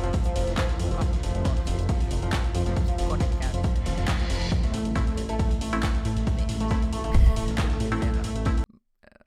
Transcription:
Already playing: A2 E3
0.04 F1 F3, closed hi-hat
0.13 kick, closed hi-hat
0.25 F3, closed hi-hat
0.36 F1 F3, closed hi-hat, open hi-hat
0.47 F1, snare, closed hi-hat
0.58 F3, kick, snare, clap, closed hi-hat
0.69 F3, snare, closed hi-hat
0.80 F2, closed hi-hat, open hi-hat
0.91 F1 F3, open hi-hat
1.01 F3, kick, closed hi-hat
1.13 snare, closed hi-hat
1.23 F1 F3, closed hi-hat, open hi-hat
1.35 F1 F3, closed hi-hat
1.45 kick, snare, closed hi-hat
1.57 F3, closed hi-hat
1.67 F1 F3, closed hi-hat, open hi-hat
1.79 F1, closed hi-hat
1.89 F3, kick, closed hi-hat, open hi-hat
2.01 F3, closed hi-hat
2.10 F1, closed hi-hat, open hi-hat
2.22 F1 F3, closed hi-hat
2.32 F3, kick, snare, clap, closed hi-hat
2.44 closed hi-hat
2.55 F2 F3, closed hi-hat, open hi-hat
2.66 F1 F3, snare, closed hi-hat
2.77 kick, closed hi-hat
2.88 F3, closed hi-hat
2.98 F1 F3, snare, closed hi-hat, open hi-hat
3.10 F1, closed hi-hat
3.20 F3, kick, snare, closed hi-hat
3.32 F3, closed hi-hat
3.42 F1, closed hi-hat, open hi-hat
3.54 F1 F3, closed hi-hat
3.63 F3, kick, closed hi-hat, reverse cymbal
3.76 closed hi-hat
3.85 D#1 F3, snare, closed hi-hat, open hi-hat
3.98 F1 F3, snare, closed hi-hat
4.07 kick, snare, clap, closed hi-hat
4.20 F3, snare, closed hi-hat
4.30 F1 F3, snare, closed hi-hat, open hi-hat
4.41 F1, open hi-hat
4.52 A2 E3, kick, closed hi-hat
4.63 A3, snare, closed hi-hat
4.74 A1 A3, closed hi-hat, open hi-hat
4.85 A1, closed hi-hat
4.95 A3 C4 E4, kick, snare, closed hi-hat
5.07 A3, closed hi-hat
5.17 A1, closed hi-hat, open hi-hat
5.29 A1 A3, closed hi-hat
5.39 A3, kick, closed hi-hat, open hi-hat
5.51 closed hi-hat
5.61 A1 A3, closed hi-hat, open hi-hat
5.73 A1 A3 C4 E4, closed hi-hat
5.83 kick, snare, clap, closed hi-hat
5.95 A3, closed hi-hat
6.05 A2 A3, closed hi-hat, open hi-hat
6.16 A1, snare, closed hi-hat
6.27 A3, kick, closed hi-hat
6.39 A3, closed hi-hat
6.48 A1, snare, closed hi-hat, open hi-hat
6.60 A1 A3, closed hi-hat
6.71 A3 C4 E4, kick, snare, closed hi-hat
6.82 closed hi-hat
6.93 A1 A3, closed hi-hat, open hi-hat
7.04 A1 A3, closed hi-hat
7.14 kick, closed hi-hat
7.26 A3, closed hi-hat
7.36 A1 A3, closed hi-hat, open hi-hat
7.47 A1, snare, closed hi-hat
7.58 A3, kick, snare, clap, closed hi-hat
7.70 A3, snare, closed hi-hat
7.80 A2, closed hi-hat, open hi-hat
7.92 A1 A3 C4 E4, open hi-hat
8.02 A3, kick, closed hi-hat
8.14 snare, closed hi-hat
8.24 A1 A3, closed hi-hat, open hi-hat
8.36 A1 A3, closed hi-hat
8.45 A3 C4 E4, kick, snare, closed hi-hat
8.57 A3, closed hi-hat

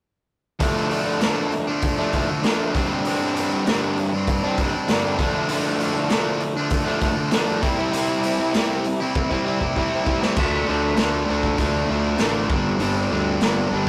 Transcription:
0.60 D3 F3 A3 D4, kick, open hi-hat
0.77 F3 A3 D4
0.91 D3 F3 A3 D4, open hi-hat
1.06 F3 A3 D4
1.21 D3 F3 A3 D4, snare, open hi-hat
1.52 muted distorted electric guitar stroke, open hi-hat
1.67 F3 A3 D4, muted overdriven electric guitar stroke
1.82 kick, open hi-hat
1.99 F3 A3 D4
2.12 D3 F3 A3 D4, kick, open hi-hat
2.30 muted overdriven electric guitar stroke
2.43 D3 F3 A3 D4, snare, open hi-hat
2.57 F3 A3 D4
2.73 G2 D3 G3 C4 D4, kick, open hi-hat
2.89 C4 D4
2.93 G3
3.05 G2 D3 G3 C4 D4, open hi-hat
3.20 G3 C4 D4
3.35 D3 G3 C4 D4, open hi-hat
3.51 G3 C4 D4
3.66 G2 D3 G3 C4 D4, snare, open hi-hat
3.97 muted distorted electric guitar stroke, open hi-hat
4.13 G3 C4 D4, muted overdriven electric guitar stroke
4.27 kick, open hi-hat
4.43 G3 C4 D4
4.58 D3 G3 C4, kick, open hi-hat
4.62 D4
4.73 muted overdriven electric guitar stroke
4.88 G2 D3 G3, snare, open hi-hat
4.93 C4 D4
5.05 G3 C4 D4
5.19 D3 F3 A3 D4, kick, open hi-hat
5.33 F3 A3 D4
5.49 D3 F3 A3 D4, open hi-hat
5.65 F3 A3 D4
5.78 D3 F3 A3 D4, open hi-hat
5.94 F3 A3 D4
6.09 D3 F3 A3 D4, snare, open hi-hat
6.40 muted distorted electric guitar stroke, open hi-hat
6.56 A3 D4, muted overdriven electric guitar stroke
6.60 F3
6.70 kick, open hi-hat
6.86 F3 A3 D4
7.01 D3 F3 A3 D4, kick, open hi-hat
7.16 muted overdriven electric guitar stroke
7.31 D3 F3 A3 D4, snare, open hi-hat
7.47 F3 A3 D4
7.61 C3 G3 C4 E4, kick, open hi-hat
7.77 G3 C4 E4
7.93 C3 G3 C4 E4, open hi-hat
8.08 G3 C4 E4
8.22 C3 G3 C4 E4, open hi-hat
8.38 G3 C4 E4
8.53 C3 G3 C4, snare, open hi-hat
8.57 E4
8.84 muted distorted electric guitar stroke, open hi-hat
9.00 G3 C4 E4, muted overdriven electric guitar stroke
9.15 kick
9.31 G3 C4 E4, kick
9.45 C3 G3 C4 E4
9.61 muted overdriven electric guitar stroke, kick
9.76 C3 G3 C4, kick
9.80 E4
9.93 G3 C4 E4
10.07 C3 G3 C4, kick
10.11 E4
10.22 G3 C4 E4, snare
10.36 D2 D3 F3 A3 D4, kick, crash
10.67 D2 D3 F3 A3 D4
10.97 D2 D3 F3 A3 D4, snare, open hi-hat
11.29 D2 D3 F3 A3 D4
11.43 kick
11.58 D2 D3 F3 A3 D4, kick, open hi-hat
11.89 D2 D3 F3 A3 D4
12.18 A1 D3 F3 A3 D4, snare, open hi-hat
12.50 G1 G2 D3 G3 C4 D4, kick
12.80 G1 G2 D3 G3 C4 D4, open hi-hat
13.11 D2 G2 D3 G3 C4 D4
13.41 G1 G2 D3 G3 C4 D4, snare, open hi-hat
13.71 G1 G2 D3 G3 C4 D4

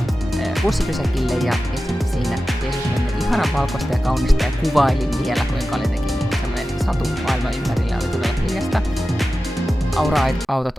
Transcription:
Already playing: D#3
0.08 F3 G#3 C4 D#4 D#5, kick, closed hi-hat, tambourine
0.21 F2 G3, closed hi-hat
0.32 F2 D#4, open hi-hat, tambourine
0.45 F2 G4, snare, closed hi-hat
0.56 A#3, kick, snare, clap, closed hi-hat, tambourine
0.69 D#2 C4, closed hi-hat, mid tom
0.80 D#4 F4 F5, snare, open hi-hat, tambourine
0.93 F2 C4, closed hi-hat
1.05 G4, kick, clap, closed hi-hat, tambourine
1.17 F2 G3, snare, closed hi-hat, tambourine
1.29 F2 D#4, open hi-hat
1.41 F2 C4, closed hi-hat, mid tom, tambourine
1.53 A#3, kick, snare, clap, closed hi-hat, tambourine
1.65 F2 D4, closed hi-hat
1.76 D#4 G4 G5, open hi-hat, tambourine
1.89 F2 A#3, snare, closed hi-hat
2.00 F4 G#4, kick, closed hi-hat, tambourine, noise sweep
2.13 F2 C5, closed hi-hat, mid tom
2.24 F2 G4, open hi-hat, tambourine
2.37 F1 C4, snare, closed hi-hat
2.48 A#3 G#4 G#5, kick, snare, clap, closed hi-hat, tambourine
2.61 F2 G4, closed hi-hat
2.73 G#4, open hi-hat
2.85 F1 A#3, closed hi-hat, mid tom
2.97 A#3, kick, closed hi-hat, tambourine
3.09 G#2 C5, closed hi-hat
3.21 G#2 C4, open hi-hat, tambourine
3.33 G#2 A#3, snare, clap, closed hi-hat
3.45 C4, kick, snare, clap, closed hi-hat, tambourine
3.57 D#2 D#4, closed hi-hat, mid tom
3.68 A#3, snare, open hi-hat, tambourine
3.81 D#2 C4, snare, closed hi-hat, tambourine
3.92 C3 D#3 C4 D#4 G4 D#5, kick, closed hi-hat, tambourine
4.05 C2 G3, closed hi-hat, mid tom
4.16 C2 D#4, open hi-hat, tambourine
4.29 C2 G4, snare, closed hi-hat
4.40 A#3, kick, snare, clap, closed hi-hat, tambourine
4.53 A#1 C4, closed hi-hat
4.64 D4 D#4 D5, open hi-hat, tambourine
4.77 C2 C4, closed hi-hat, mid tom
4.89 G4, kick, clap, closed hi-hat, tambourine
5.01 C2 G3, snare, closed hi-hat
5.12 C2 D#4, open hi-hat, tambourine
5.25 C2 C4, closed hi-hat
5.37 A#3, kick, snare, clap, closed hi-hat, tambourine
5.49 C2 D4, closed hi-hat, mid tom
5.61 D4 D#4 D5, open hi-hat, tambourine
5.73 C2 A#3, snare, closed hi-hat
5.85 G4, kick, closed hi-hat, tambourine
5.97 C2 C5, closed hi-hat
6.09 C2 G4, open hi-hat, tambourine
6.21 G1 C4, snare, closed hi-hat, mid tom
6.33 A#3 F4 F5, kick, snare, clap, closed hi-hat, tambourine
6.45 C2 G4, closed hi-hat
6.57 G4, open hi-hat
6.69 G1 A#3, closed hi-hat
6.81 A#3, kick, closed hi-hat, tambourine
6.93 D#2 C5, closed hi-hat, mid tom
7.05 D#2 D4, open hi-hat, tambourine
7.17 D#2 A#3, snare, clap, closed hi-hat
7.29 G4, kick, snare, clap, closed hi-hat, tambourine
7.41 C2 C4, closed hi-hat
7.53 G4, open hi-hat
7.65 C2 D#4, snare, closed hi-hat, mid tom, tambourine
7.76 F3 C4 F4 G#4 F5, kick, closed hi-hat, tambourine
7.89 F2 G3, closed hi-hat
8.01 F2 D#4, open hi-hat, tambourine
8.13 F2 G4, snare, closed hi-hat
8.25 A#3, kick, snare, clap, closed hi-hat, tambourine
8.37 D#2 C4, closed hi-hat, mid tom
8.49 D#4 D#5, open hi-hat, tambourine
8.61 F2 C4, closed hi-hat
8.73 G4, kick, clap, closed hi-hat, tambourine
8.85 F2 G3, snare, closed hi-hat
8.97 F2 D#4, open hi-hat, tambourine
9.09 F2 C4, closed hi-hat, mid tom
9.21 A#3, kick, snare, clap, closed hi-hat, tambourine
9.33 F2 D4, closed hi-hat
9.44 C4 D#4 C5, open hi-hat, tambourine
9.57 F2 A#3, snare, closed hi-hat
9.68 G#4, kick, closed hi-hat, tambourine
9.81 F2 C5, closed hi-hat, mid tom
9.93 F2 G4, open hi-hat, tambourine
10.05 F1 C4, snare, closed hi-hat
10.16 A#3 A#4, kick, snare, clap, closed hi-hat, tambourine
10.29 F2 G4, closed hi-hat
10.40 G#4, open hi-hat

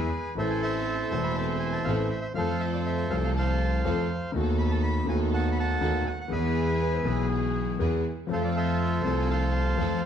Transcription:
Already playing: G#4 B4
0.35 A1 A2 E3 A3 C4 E4 A4 C5 E5
0.40 A4
0.50 G#5
0.62 C5 E5 A5
1.10 E1 E2 E3 A3 C4 E4 A4 A5
1.24 B5
1.35 C5 E5 A5
1.59 G#5
1.72 A5
1.84 A1 A2 E3 A3 C4 E4 A4 F5
2.10 E5
2.21 E5
2.34 F2 F3 A3 C4 F4 A4 F5
2.38 C5
2.59 E5
2.73 D5
2.86 E5
3.08 C2 C3 F3 A3 C4 F4 A4 F5
3.12 A4
3.24 F5
3.37 C5 F5 A5
3.85 F2 F3 A3 C4 F4 A4
4.32 D#2 D#3 A3 B3 D#4 F#4 A4
4.58 B5
4.70 A5
4.83 B5
5.06 D#2 D#3 A3 B3 D#4 F#4 A4 G#5
5.34 F#5 A5
5.52 B5
5.59 F#5 A5
5.81 D#2 D#3 A3 B3 D#4 F#4 A4
6.06 F#5 G#5
6.21 F#5
6.28 E2 E3 G#3 B3 E4 G#4 B4 E5
6.32 B3 G#4
6.81 B4
6.93 B4 C5
7.03 B1 B2 E3 G#3 B3 E4 G#4
7.79 E2 E3 G#3 B3 E4 G#4
8.27 F2 F3 A3 C4
8.31 F4 A4 C5
8.40 E5
8.45 D5
8.56 A4 C5 E5
9.02 C2 C3 F3 A3 C4 F4 A4 A5
9.06 A4
9.19 G#5
9.30 C5 F5 A5
9.77 F2 F3 A3 C4 F4 A4

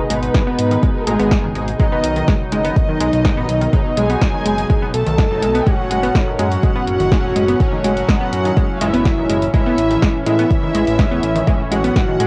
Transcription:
Already playing: B2 G#3 D#4
0.10 G#1 G#3 B3 B4, closed hi-hat
0.23 closed hi-hat
0.34 G#3, kick, snare, closed hi-hat
0.47 B3
0.59 G#2, closed hi-hat
0.71 D#3, closed hi-hat
0.83 G#3, kick, closed hi-hat
1.07 G#1 B2 G#3 D#4 G#4, closed hi-hat
1.19 G#1 B3, closed hi-hat
1.31 kick, snare, closed hi-hat
1.44 F#1 D#3
1.55 G#1 G#3, closed hi-hat
1.68 closed hi-hat
1.79 B2 F#3 G#3 D#4 D#5, kick, closed hi-hat
1.92 B3
2.04 B1, closed hi-hat
2.16 D#3, closed hi-hat
2.28 G#3, kick, snare, closed hi-hat
2.52 F#1 G#3 D#4 D#5, closed hi-hat
2.65 B3, closed hi-hat
2.76 kick, closed hi-hat
2.89 D#3
3.00 B1 G#3, closed hi-hat
3.13 B1, closed hi-hat
3.25 B2 F#3 G#3 D#4, kick, snare, closed hi-hat
3.37 A1 B3
3.49 B1, closed hi-hat
3.61 D#3, closed hi-hat
3.73 B2 F#3 G#3 D#4, kick, closed hi-hat
3.97 B1 G#3 G#4 G#5, closed hi-hat
4.10 B3, closed hi-hat
4.21 kick, snare, closed hi-hat
4.34 D#3
4.45 F#1 G#3, closed hi-hat
4.58 closed hi-hat
4.70 G#3, kick, closed hi-hat
4.82 B3
4.94 B1 A4 A5, closed hi-hat
5.06 B1 D#3, closed hi-hat
5.18 G#3, kick, snare, closed hi-hat
5.31 F#1 B2 F#3 D#4
5.42 B1 G#3, closed hi-hat
5.55 B3, closed hi-hat
5.66 A2 F#3 G#3 C#4 F#4 F#5, kick, closed hi-hat
5.91 F#1 G#3, closed hi-hat
6.03 B3, closed hi-hat
6.15 kick, snare, closed hi-hat
6.27 D#3
6.39 F#2 G#3 F#4 F#5, closed hi-hat
6.52 closed hi-hat
6.63 G#3, kick, closed hi-hat
6.76 B3
6.88 F#1, closed hi-hat
7.00 F#1 D#3, closed hi-hat
7.12 A2 F#3 G#3 C#4, kick, snare, closed hi-hat
7.24 E1
7.36 F#1 G#3, closed hi-hat
7.48 B3, closed hi-hat
7.60 A2 F#3 C#4, kick, closed hi-hat
7.73 D#3
7.84 F#1 G#3 F#4 F#5, closed hi-hat
7.97 closed hi-hat
8.08 G#3, kick, snare, closed hi-hat
8.21 B3
8.33 F#2, closed hi-hat
8.45 D#3, closed hi-hat
8.57 G#3, kick, closed hi-hat
8.81 F#1 A2 F#3 G#3 C#4 E4 E5, closed hi-hat
8.94 F#1 B3, closed hi-hat
9.05 kick, snare, closed hi-hat
9.18 E1 D#3
9.29 F#1 G#3, closed hi-hat
9.42 closed hi-hat
9.54 A2 E3 G#3 C#4 E4 E5, kick, closed hi-hat
9.66 B3
9.78 A1, closed hi-hat
9.90 D#3, closed hi-hat
10.02 G#3, kick, snare, closed hi-hat
10.26 A2 G#3 E4 E5, closed hi-hat
10.39 B3, closed hi-hat
10.51 kick, closed hi-hat
10.63 D#3
10.75 A1 G#3, closed hi-hat
10.87 A1, closed hi-hat
10.99 A2 E3 G#3 C#4, kick, snare, closed hi-hat
11.11 E1 B3
11.23 A1, closed hi-hat
11.35 D#3, closed hi-hat
11.47 A2 E3 G#3 C#4, kick, closed hi-hat
11.71 A1 G#3 F#4 F#5, closed hi-hat
11.84 B3, closed hi-hat
11.96 kick, snare, closed hi-hat
12.08 D#3
12.20 A2 G#3, closed hi-hat

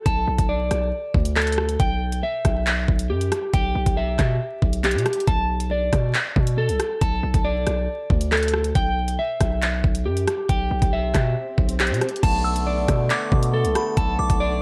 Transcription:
Already playing: A4 D5
0.06 B1 A5, kick, closed hi-hat
0.27 B1
0.38 B1, kick, closed hi-hat
0.49 D5
0.71 B1, cross-stick, closed hi-hat
1.14 D2, kick
1.25 closed hi-hat
1.36 A4, clap, closed hi-hat
1.42 closed hi-hat
1.47 closed hi-hat
1.52 closed hi-hat
1.58 cross-stick
1.69 closed hi-hat
1.80 B1 G5, kick, closed hi-hat
2.12 closed hi-hat
2.23 E5
2.45 B1, kick, cross-stick, closed hi-hat
2.67 clap, closed hi-hat
2.88 B1, kick
2.99 closed hi-hat
3.10 F#2 G4
3.21 closed hi-hat
3.32 cross-stick, closed hi-hat
3.54 B1 G5, kick, closed hi-hat
3.75 B1
3.86 B1, kick, closed hi-hat
3.97 E5
4.19 B2, kick, cross-stick, clap, closed hi-hat
4.62 B1, kick
4.73 closed hi-hat
4.84 G4, clap, closed hi-hat
4.91 B2, closed hi-hat
4.98 closed hi-hat
5.06 cross-stick, closed hi-hat
5.13 closed hi-hat
5.20 closed hi-hat
5.27 B1 A5, kick, closed hi-hat
5.60 closed hi-hat
5.71 D5
5.93 B2, kick, cross-stick, closed hi-hat
6.14 clap, closed hi-hat
6.36 B2, kick
6.47 closed hi-hat
6.58 A4
6.69 C2, closed hi-hat
6.80 cross-stick, closed hi-hat
7.01 B1 A5, kick, closed hi-hat
7.23 B1
7.34 B1, kick, closed hi-hat
7.45 D5
7.67 B1, cross-stick, closed hi-hat
8.10 D2, kick
8.21 closed hi-hat
8.32 A4, clap, closed hi-hat
8.37 closed hi-hat
8.43 closed hi-hat
8.48 closed hi-hat
8.54 cross-stick
8.64 closed hi-hat
8.75 B1 G5, kick, closed hi-hat
9.08 closed hi-hat
9.19 E5
9.40 B1, kick, cross-stick, closed hi-hat
9.62 clap, closed hi-hat
9.84 B1, kick
9.95 closed hi-hat
10.06 F#2 G4
10.17 closed hi-hat
10.28 cross-stick, closed hi-hat
10.49 B1 G5, kick, closed hi-hat, swell
10.71 B1
10.82 B1, kick, closed hi-hat
10.93 E5
11.14 B2, kick, cross-stick, clap, closed hi-hat
11.58 B1, kick
11.69 closed hi-hat
11.80 G4, clap, closed hi-hat
11.87 B2, closed hi-hat
11.94 closed hi-hat
12.01 cross-stick, closed hi-hat
12.09 closed hi-hat
12.16 closed hi-hat
12.23 B1 D3 A3 B3 A5, kick, closed hi-hat, crash
12.44 E6
12.56 closed hi-hat
12.67 D5
12.88 B2, kick, cross-stick, closed hi-hat
13.10 D6, clap, closed hi-hat
13.32 B2, kick
13.43 closed hi-hat
13.54 A4
13.64 C2, closed hi-hat
13.75 B5, cross-stick, closed hi-hat
13.97 B1 A5, kick, closed hi-hat
14.19 B1 D6
14.30 B1, kick, closed hi-hat
14.40 D5

